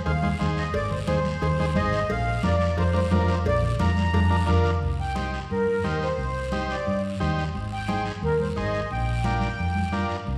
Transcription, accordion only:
0.06 0.38 F5 loud
0.58 0.74 D#5 medium
0.75 0.90 D5 loud
0.91 0.99 C5 medium
1.08 1.78 C5 medium
1.76 2.11 D#5 medium
2.11 2.42 F5 loud
2.45 2.76 D5 medium
2.79 2.95 C5 medium
2.96 3.12 C5 medium
3.14 3.29 A#4 medium
3.31 3.38 C5 medium
3.47 3.63 D5 loud
3.65 3.72 D5 medium
3.82 4.45 A#5 loud
5.00 5.31 G5 medium
5.52 5.99 A#4 medium
6.04 6.67 C5 medium
6.71 7.02 D5 medium
7.73 8.04 G5 loud
8.24 8.40 A#4 medium
8.41 8.49 C5 medium
8.58 8.93 D#5 medium
8.92 10.07 G5 medium

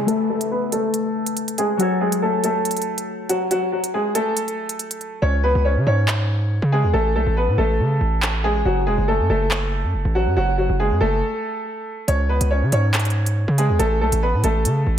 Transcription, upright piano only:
0.08 0.26 A3 medium
0.08 0.25 A4 medium
0.30 0.48 A3 medium
0.30 0.47 A4 medium
0.51 0.69 B3 medium
0.51 0.69 B4 medium
0.72 1.54 A3 medium
0.72 1.54 A4 medium
1.58 1.76 G#3 medium
1.58 1.76 G#4 medium
1.80 1.98 F#3 medium
1.80 1.97 F#4 medium
2.01 2.19 G#3 medium
2.01 2.18 G#4 medium
2.22 2.40 A3 medium
2.22 2.40 A4 medium
2.44 3.26 A3 medium
2.44 3.26 A4 medium
3.29 3.47 F#3 medium
3.29 3.47 F#4 medium
3.51 3.69 F#3 medium
3.51 3.68 F#4 medium
3.72 3.90 F#3 medium
3.72 3.90 F#4 medium
3.94 4.12 G#3 medium
3.94 4.12 G#4 medium
4.15 5.19 A3 medium
4.15 5.18 A4 medium
5.22 5.40 C#4 medium
5.22 5.40 C#5 medium
5.43 5.62 B3 medium
5.43 5.61 B4 medium
5.65 5.83 C#4 medium
5.65 5.83 C#5 medium
5.87 6.69 C#4 medium
5.87 6.69 C#5 medium
6.72 6.90 G#3 medium
6.72 6.90 G#4 medium
6.93 7.12 A3 medium
6.93 7.11 A4 medium
7.16 7.34 A3 medium
7.16 7.33 A4 medium
7.37 7.55 B3 medium
7.37 7.54 B4 medium
7.58 8.40 A3 medium
7.58 8.40 A4 medium
8.44 8.62 G#3 medium
8.44 8.62 G#4 medium
8.66 8.83 F#3 medium
8.66 8.83 F#4 medium
8.87 9.05 G#3 medium
8.87 9.04 G#4 medium
9.08 9.26 A3 medium
9.08 9.26 A4 medium
9.30 10.12 A3 medium
9.30 10.11 A4 medium
10.15 10.33 F#3 medium
10.15 10.33 F#4 medium
10.37 10.55 F#3 medium
10.37 10.54 F#4 loud
10.58 10.76 F#3 medium
10.58 10.76 F#4 medium
10.80 10.98 G#3 medium
10.80 10.97 G#4 medium
11.01 12.04 A3 medium
11.01 12.04 A4 medium
12.08 12.26 C#4 medium
12.08 12.26 C#5 medium
12.29 12.47 B3 medium
12.29 12.47 B4 medium
12.51 12.69 C#4 medium
12.51 12.68 C#5 medium
12.73 13.55 C#4 medium
12.73 13.54 C#5 medium
13.58 13.76 G#3 medium
13.58 13.76 G#4 medium
13.79 13.97 A3 medium
13.79 13.97 A4 medium
14.01 14.19 A3 medium
14.01 14.19 A4 medium
14.23 14.41 B3 medium
14.23 14.40 B4 medium
14.44 14.99 A3 medium
14.44 14.99 A4 medium

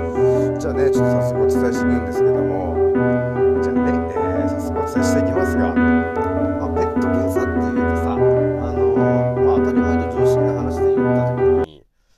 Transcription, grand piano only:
0.15 0.25 G4 medium
0.35 0.56 D4 medium
0.75 0.85 G4 medium
0.95 1.16 B3 medium
1.35 1.45 G4 medium
1.55 1.65 B3 medium
1.75 1.95 B3 medium
2.15 2.25 G4 medium
2.35 2.56 D4 medium
2.75 2.85 G4 medium
2.95 3.16 B3 medium
3.36 3.46 G4 medium
3.55 3.66 B3 medium
3.76 3.96 B3 medium
4.16 4.26 A4 medium
4.36 4.56 D4 medium
4.76 4.86 A4 medium
4.96 5.16 B3 medium
5.36 5.46 F#4 medium
5.56 5.66 B3 medium
5.76 5.97 B3 medium
6.16 6.27 A4 medium
6.37 6.57 D4 medium
6.76 6.87 A4 medium
6.96 7.17 B3 medium
7.36 7.46 F#4 medium
7.56 7.66 B3 medium
7.76 7.97 B3 medium
8.17 8.27 G4 medium
8.37 8.57 D4 medium
8.77 8.87 G4 medium
8.96 9.17 B3 medium
9.37 9.47 G4 medium
9.56 9.67 B3 medium
9.76 9.97 B3 medium
10.17 10.27 G4 medium
10.37 10.58 D4 medium
10.77 10.87 G4 medium
10.97 11.18 B3 medium
11.37 11.48 G4 medium
11.58 11.64 B3 medium

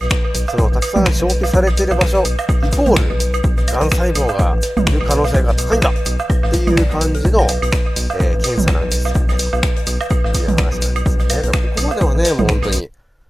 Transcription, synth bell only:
0.01 0.05 B4 medium
0.25 0.29 B4 medium
0.35 0.40 B4 medium
0.49 0.51 B4 medium
0.59 0.64 B4 medium
0.72 0.76 B4 medium
0.82 0.85 B4 medium
0.96 1.00 B4 medium
1.06 1.12 B4 medium
1.20 1.22 B4 medium
1.30 1.35 B4 medium
1.43 1.47 B4 medium
1.54 1.57 B4 medium
1.67 1.71 B4 medium
1.78 1.83 B4 medium
1.91 1.94 B4 medium
2.01 2.07 B4 medium
2.15 2.19 B4 medium
2.25 2.28 B4 medium
2.39 2.43 B4 medium
2.49 2.54 B4 medium
2.62 2.65 B4 medium
2.73 2.78 B4 medium
2.86 2.90 B4 medium
2.96 3.00 B4 medium
3.10 3.14 B4 medium
3.20 3.26 B4 medium
3.34 3.36 B4 medium
3.44 3.49 B4 medium
3.58 3.62 B4 medium
3.68 3.71 B4 medium
3.82 3.86 B4 medium
3.92 3.97 B4 medium
4.05 4.08 B4 medium
4.15 4.21 B4 medium
4.29 4.33 B4 medium
4.39 4.42 B4 medium
4.53 4.57 B4 medium
4.63 4.68 B4 medium
4.77 4.79 B4 medium
4.87 4.92 B4 medium
5.00 5.05 B4 medium
5.11 5.14 B4 medium
5.24 5.28 B4 medium
5.34 5.40 B4 medium
5.48 5.50 B4 medium
5.58 5.64 B4 medium
5.72 5.76 B4 medium
5.96 6.00 B4 medium
6.06 6.11 B4 medium
6.19 6.22 B4 medium
6.30 6.35 B4 medium
6.43 6.47 B4 medium
6.67 6.70 B4 medium
6.77 6.83 D5 loud
7.01 7.04 B4 medium
7.15 7.19 A4 medium
7.25 7.30 B4 medium
7.39 7.41 B4 medium
7.49 7.54 B4 medium
7.62 7.66 B4 medium
7.86 7.90 B4 medium
7.96 8.02 B4 medium
8.10 8.12 B4 medium
8.20 8.26 B4 medium
8.34 8.38 B4 medium
8.44 8.47 B4 medium
8.58 8.62 B4 medium
8.68 8.73 B4 medium
8.81 8.84 B4 medium
8.92 8.97 B4 medium
9.05 9.09 B4 medium
9.15 9.19 B4 medium
9.29 9.33 B4 medium
9.39 9.45 B4 medium
9.53 9.55 B4 medium
9.63 9.69 B4 medium
9.77 9.81 B4 medium
9.87 9.90 B4 medium
10.01 10.05 B4 medium
10.11 10.16 B4 medium
10.24 10.27 B4 medium
10.34 10.40 B4 medium
10.48 10.52 B4 medium
10.58 10.62 B4 medium
10.72 10.76 B4 medium
10.82 10.88 B4 medium
10.96 10.98 B4 medium
11.06 11.11 B4 medium
11.20 11.24 B4 medium
11.30 11.33 B4 medium
11.44 11.48 B4 medium
11.54 11.59 B4 medium
11.67 11.70 B4 medium
11.78 11.83 B4 medium
11.91 11.95 B4 medium
12.01 12.04 B4 medium
12.15 12.19 B4 medium
12.25 12.30 B4 medium
12.39 12.41 B4 medium
12.49 12.54 B4 medium
12.63 12.66 B4 medium
12.73 12.76 B4 medium

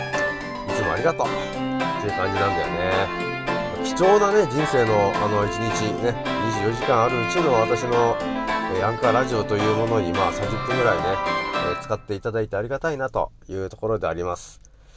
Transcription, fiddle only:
1.54 1.83 C4 loud
1.81 1.97 E4 loud
1.96 2.08 F4 loud
2.09 2.22 G4 loud
2.24 2.36 A4 loud
2.37 2.66 G4 loud
2.65 3.07 F4 loud
3.07 3.45 F4 loud
3.48 3.74 D4 loud
3.76 3.92 C4 loud
3.90 4.03 E4 loud
4.03 4.17 E4 medium
4.18 4.33 G4 loud
4.32 4.60 A4 loud
4.59 4.88 G4 loud
4.86 5.16 F4 loud
5.14 5.28 E4 loud
5.29 5.41 E4 medium
5.43 5.82 F4 loud
5.98 6.12 C4 medium
6.13 6.25 D4 medium
6.26 6.55 E4 medium
6.54 6.68 G4 loud
6.68 6.83 A4 medium
6.82 6.95 G4 medium
6.96 7.48 F4 loud
7.52 7.81 F4 loud
7.80 7.92 E4 medium
7.93 8.22 D4 medium
8.21 8.37 C4 loud
8.35 8.47 E4 medium
8.48 8.62 E4 medium
8.63 8.75 G4 medium
8.75 9.01 A4 loud
9.03 9.29 C4 medium
9.32 9.45 D4 medium
9.46 9.58 D4 medium
9.59 9.85 D4 medium
9.87 10.27 C4 medium
10.43 10.72 C5 medium
10.70 10.97 E5 medium
10.98 11.14 G5 loud
11.13 11.25 B5 medium
11.26 11.46 C6 loud
11.54 11.68 E6 medium

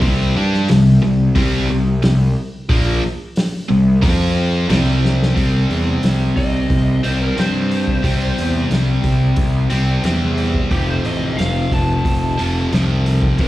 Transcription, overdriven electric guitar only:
0.01 0.34 C3 medium
0.01 0.34 G3 loud
0.01 0.35 C4 loud
0.36 0.68 G3 medium
0.36 0.68 D4 loud
0.36 0.68 G4 medium
0.69 0.96 C3 medium
0.69 0.96 G3 medium
1.02 1.29 C3 medium
1.02 1.29 G3 medium
1.35 1.68 C3 loud
1.35 1.68 G3 medium
1.35 1.68 C4 loud
1.69 1.96 C3 medium
1.69 1.96 G3 medium
2.03 2.29 C3 medium
2.03 2.29 G3 medium
2.69 3.02 A#2 loud
2.69 3.02 F3 loud
2.69 3.02 A#3 loud
3.69 3.96 C3 medium
3.69 3.96 G3 medium
4.02 4.68 F3 loud
4.02 4.68 C4 loud
4.02 4.69 F4 loud
4.69 5.33 C3 medium
4.69 5.34 G3 medium
4.69 5.35 C4 medium
5.34 7.00 C3 medium
5.34 7.01 G3 medium
5.34 7.03 C4 medium
7.03 7.35 C3 medium
7.03 7.35 G3 medium
7.03 7.38 C4 medium
7.36 8.01 C3 medium
7.36 8.02 G3 medium
7.36 8.04 C4 medium
8.02 9.68 C3 medium
8.02 9.69 G3 medium
8.02 9.69 C4 medium
9.70 10.02 C3 medium
9.70 10.02 G3 medium
9.70 10.05 C4 medium
10.03 10.69 C3 medium
10.03 10.70 G3 medium
10.03 13.48 C4 medium
10.69 12.36 F2 medium
10.69 12.37 C3 medium
10.69 12.37 F3 medium
12.38 12.70 F2 medium
12.38 12.71 C3 medium
12.38 12.70 F3 medium
12.71 13.37 F2 medium
12.71 13.38 C3 medium
12.71 13.38 F3 medium
13.38 13.48 F2 medium
13.38 13.48 C3 medium
13.38 13.48 F3 medium

